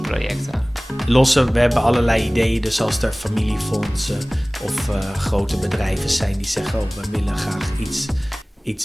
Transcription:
0.06 fingered electric bass F#1, kick, clap
0.29 tine electric piano C#3 G#3 C4 F4, fingered electric bass C#3, open hi-hat
0.43 tambourine
0.54 fingered electric bass C#2, kick
0.66 tambourine
0.77 clap, open hi-hat
0.89 tine electric piano C#3 G#3 C4 G#4, muted fingered electric bass stroke, cross-stick, tambourine
1.00 fingered electric bass C#3, kick, clap
1.13 tambourine
1.24 muted fingered electric bass stroke, open hi-hat
1.37 fingered electric bass F#1, cross-stick, tambourine
1.48 kick, tambourine
1.60 muted fingered electric bass stroke, kick, tambourine
1.71 fingered electric bass D#2, tine electric piano D#3 A#3 C#4 G#4, open hi-hat
1.84 fingered electric bass F#2, tambourine
1.95 tine electric piano F#4, kick, clap
2.08 fingered electric bass C#2, tine electric piano D#3 A#3 C#4 F#4, tambourine
2.18 fingered electric bass C#2, open hi-hat
2.31 tambourine
2.42 fingered electric bass G#1, kick, shaker
2.55 tambourine, shaker
2.66 open hi-hat
2.78 tine electric piano D#3 G#3 C#4 F#4, muted fingered electric bass stroke, cross-stick, tambourine, shaker
2.89 fingered electric bass G#2, kick, clap, shaker
3.02 tambourine, shaker
3.13 muted fingered electric bass stroke, open hi-hat
3.26 fingered electric bass G#2, cross-stick, tambourine, shaker
3.37 tine electric piano D#3 G#3 C#4 F#4, kick, tambourine, shaker
3.49 tine electric piano D#3 G#3 C#4 F#4, muted fingered electric bass stroke, tambourine, shaker
3.60 fingered electric bass G#2, open hi-hat
3.73 muted fingered electric bass stroke, tambourine, shaker
3.84 fingered electric bass F#1, tine electric piano D#3 G#3 C#4 F#4, kick, clap, shaker
3.97 tambourine, shaker
4.08 tine electric piano C#3 G#3 C4 F4, fingered electric bass C#3, open hi-hat
4.21 tambourine, shaker
4.31 fingered electric bass C#2, kick, shaker
4.44 tambourine, shaker
4.55 clap, open hi-hat
4.67 tine electric piano C#3 G#3 C4 G#4, muted fingered electric bass stroke, cross-stick, tambourine, shaker
4.79 fingered electric bass C#3, kick, clap, shaker
4.91 tambourine, shaker
5.02 muted fingered electric bass stroke, open hi-hat
5.15 fingered electric bass F#1, cross-stick, tambourine, shaker
5.25 kick, tambourine, shaker
5.38 muted fingered electric bass stroke, kick, tambourine, shaker
5.49 fingered electric bass D#2, tine electric piano D#3 A#3 C#4 F#4, open hi-hat
5.62 fingered electric bass F#2, tambourine, shaker
5.73 tine electric piano D#3 A#3 C#4 F#4, kick, clap, shaker
5.85 fingered electric bass F#1, tambourine, shaker
5.97 tine electric piano D#3 A#3 C#4 G#4, open hi-hat
6.09 fingered electric bass D#2, tambourine, shaker
6.20 fingered electric bass G#1, kick, tambourine, shaker
6.33 tambourine, shaker
6.44 open hi-hat
6.56 tine electric piano D#3 G#3 C#4 F#4, muted fingered electric bass stroke, cross-stick, tambourine, shaker
6.67 fingered electric bass G#2, kick, clap, shaker
6.81 tambourine, shaker
6.91 muted fingered electric bass stroke, open hi-hat
7.03 fingered electric bass G#2, cross-stick, tambourine, shaker
7.14 tine electric piano D#3 G#3 C#4 F#4, kick, shaker
7.27 tine electric piano D#3 G#3 C#4 F#4, muted fingered electric bass stroke, tambourine, shaker
7.38 fingered electric bass G#2, open hi-hat
7.50 muted fingered electric bass stroke, tambourine, shaker
7.62 fingered electric bass F#1, tine electric piano G#3 C#4 F#4, kick, clap, shaker
7.75 tambourine, shaker
7.85 fingered electric bass C#3, tine electric piano C#3 G#3 C4 F4, open hi-hat
7.98 tambourine, shaker
8.08 fingered electric bass C#2, kick, tambourine, shaker
8.22 tambourine, shaker
8.33 clap, open hi-hat

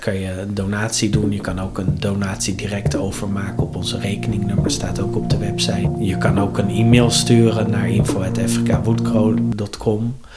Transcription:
0.38 analog synth pad A#3 F4 F5, closed hi-hat
0.59 closed hi-hat
0.80 closed hi-hat
1.02 closed hi-hat
1.13 high conga
1.23 snare, closed hi-hat
1.45 closed hi-hat
1.66 closed hi-hat
1.87 closed hi-hat, high conga
2.09 closed hi-hat
2.30 closed hi-hat
2.52 closed hi-hat
2.73 closed hi-hat
2.85 high conga
2.95 snare, closed hi-hat
3.16 closed hi-hat
3.37 closed hi-hat
3.59 closed hi-hat, high conga
3.80 closed hi-hat
4.02 closed hi-hat
4.23 closed hi-hat
4.45 closed hi-hat
4.58 high conga
4.66 snare, closed hi-hat
4.88 closed hi-hat
5.09 closed hi-hat
5.30 closed hi-hat, high conga
5.52 closed hi-hat
5.73 closed hi-hat
5.84 high conga
5.94 closed hi-hat
6.16 closed hi-hat
6.28 high conga
6.37 snare, closed hi-hat
6.59 closed hi-hat
6.80 closed hi-hat
6.92 high conga
7.01 closed hi-hat, high conga
7.23 analog synth pad A#4, closed hi-hat
7.45 closed hi-hat
7.66 closed hi-hat
7.88 closed hi-hat
7.99 high conga
8.09 snare, closed hi-hat
8.30 closed hi-hat
8.52 closed hi-hat
8.73 closed hi-hat, high conga
8.95 closed hi-hat
9.16 closed hi-hat
9.37 closed hi-hat

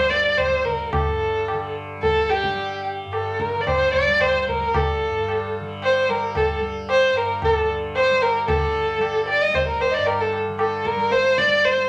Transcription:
Already playing: tanpura G2 D3 G3, violin C5
0.10 violin D5, tabla te
0.37 violin C5, tabla na, tabla ge
0.47 tanpura G3
0.64 violin A#4, tabla ge
0.92 violin A4, tabla na, tabla ge
1.01 tanpura G2
1.48 tanpura D3, tabla na
2.02 tanpura G3, violin A4, tabla tin, tabla ge
2.29 violin G4, tabla na
2.44 tabla ke
2.53 tanpura G3
2.58 tabla na
2.85 tabla na
3.05 tanpura G2
3.12 violin A4, tabla na
3.40 violin A#4, tabla ke
3.55 tanpura D3
3.61 violin D5
3.67 violin C5, tabla na, tabla ge
3.93 violin D5, tabla ge
4.07 tanpura G3
4.20 violin C5, tabla na, tabla ge
4.42 violin C5
4.48 violin A#4, tabla ge
4.58 tanpura G3
4.74 violin A4, tabla na, tabla ge
5.08 tanpura G2
5.28 tabla na
5.59 tanpura D3
5.82 violin C5, tabla na
6.09 tanpura G3, violin A#4, tabla na
6.35 violin A4, tabla na, tabla ge
6.60 tanpura G3
6.89 violin C5, tabla na
7.10 tanpura G2
7.16 violin A#4, tabla na
7.42 violin A4, tabla na, tabla ge
7.61 tanpura D3
7.95 violin C5, tabla na
8.10 tanpura G3
8.22 violin A#4, tabla na
8.47 tanpura D3, violin A4, tabla na, tabla ge
8.98 tanpura G3, tabla na
9.28 violin D5, tabla na
9.42 violin D#5
9.48 tanpura G3
9.54 violin C5, tabla tin, tabla ge
9.68 violin A#4
9.80 violin C5, tabla na
9.90 violin D5 D#5
9.97 tanpura G2
10.06 violin A#4, tabla na
10.20 violin A4
10.33 tabla na
10.46 tanpura D3
10.59 violin A4, tabla na
10.85 violin A#4, tabla ke
10.96 tanpura G3
11.11 violin C5, tabla te
11.24 tabla te
11.38 violin D5, tabla ke
11.45 tanpura G3
11.51 tabla te
11.64 violin C5, tabla te
11.77 tabla te

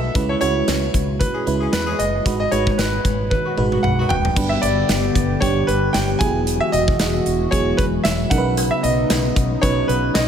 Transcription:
Already playing: fm electric piano A3 D#4 F#4 B4, grand piano E5
0.14 fretless electric bass C#2, fm electric piano G#3 C#4 E4 B4, kick, closed hi-hat
0.29 grand piano C#5
0.41 fretless electric bass C#2, fm electric piano G#3 C#4 E4 F#4, grand piano C#5, closed hi-hat
0.68 fretless electric bass C#2, snare, closed hi-hat
0.94 fretless electric bass C#2, kick, closed hi-hat
1.19 grand piano B4, kick, closed hi-hat
1.34 horn section E3 G#3 C#4 G#4
1.46 fretless electric bass C#2, fm electric piano G#3 C#4 E4 B4, closed hi-hat
1.61 horn section E3 G#3 C#4 G#4
1.72 fretless electric bass E2, grand piano B4, snare, closed hi-hat
1.87 horn section E3 G#3 C#4 G#4
1.99 fretless electric bass F#1, grand piano D#5, closed hi-hat
2.25 fretless electric bass G#1, fm electric piano G#3 D#4 F#4 B4, kick, closed hi-hat
2.40 grand piano D#5
2.51 fretless electric bass G#1, fm electric piano G#3 D#4 F#4 B4, grand piano C#5, closed hi-hat
2.67 kick
2.71 grand piano C#5
2.78 fretless electric bass G#1, grand piano B4, snare, closed hi-hat
3.05 fretless electric bass G#1, kick, closed hi-hat
3.30 grand piano B4, kick, high tom
3.45 horn section D#3 F#3 B3 F#4
3.57 fretless electric bass G#1, fm electric piano G#3 D#4 F#4 B4, mid tom
3.72 horn section D#3 F#3 B3 F#4, mid tom
3.83 fretless electric bass B1, grand piano F#5, mid tom
3.98 horn section D#3 F#3 B3 F#4
4.09 fretless electric bass E1, grand piano G5, floor tom
4.25 floor tom
4.36 fretless electric bass G1, analog synth pad D3 B3 G4, fm electric piano G3 B3 D4 B4, kick, crash
4.49 grand piano E5
4.62 fretless electric bass G1, grand piano D5, closed hi-hat
4.89 fretless electric bass G1, snare, closed hi-hat
5.15 fretless electric bass G1, kick, closed hi-hat
5.40 fretless electric bass G1, fm electric piano G3 B3 D4 G4, grand piano C#5, kick, closed hi-hat
5.67 fretless electric bass G1, grand piano B4, closed hi-hat
5.93 fretless electric bass G1, grand piano G5, snare, closed hi-hat
6.19 fretless electric bass E1, analog synth pad E3 G#3 F#4, fm electric piano F#3 B3 E4 G#4, grand piano G#5, kick, closed hi-hat
6.47 closed hi-hat
6.60 grand piano E5
6.72 fretless electric bass E1, grand piano D#5, closed hi-hat
6.88 kick
6.99 fretless electric bass E1, snare, closed hi-hat
7.26 fretless electric bass E1, closed hi-hat
7.51 fretless electric bass E1, fm electric piano F#3 B3 E4 G#4, grand piano C#5, kick, closed hi-hat
7.77 fretless electric bass E1, grand piano B4, kick, closed hi-hat
8.04 fretless electric bass E1, grand piano E5, snare, closed hi-hat
8.30 fretless electric bass B1, analog synth pad C#3 B3 D#4, fm electric piano F#3 C#4 D#4 A#4, grand piano F#5, kick, closed hi-hat
8.38 fm electric piano B4
8.57 closed hi-hat, cowbell
8.71 grand piano E5
8.83 fretless electric bass B1, grand piano D#5, closed hi-hat
9.10 fretless electric bass B1, snare, closed hi-hat, cowbell
9.36 fretless electric bass B1, kick, closed hi-hat
9.62 fretless electric bass B1, fm electric piano F#3 C#4 D#4 B4, grand piano C#5, kick, closed hi-hat, cowbell
9.88 fretless electric bass B1, grand piano B4, closed hi-hat
10.14 fretless electric bass B1, grand piano D#5, snare, closed hi-hat, cowbell

